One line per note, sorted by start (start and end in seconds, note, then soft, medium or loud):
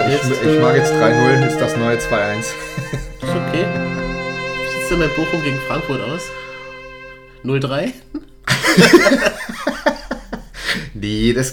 0.00 0.17 F5 medium
0.16 0.49 C5 medium
0.44 2.49 D#3 medium
0.44 0.64 D#5 medium
0.62 0.78 F5 medium
0.78 0.87 G#5 medium
0.85 0.93 F5 medium
0.92 1.08 G#5 medium
1.09 1.43 G#5 medium
1.41 1.57 F5 medium
1.57 1.76 D#5 medium
1.75 2.90 C5 medium
3.22 9.85 C3 soft
3.27 9.77 F3 soft
3.32 8.42 C4 soft
3.32 7.09 C5 medium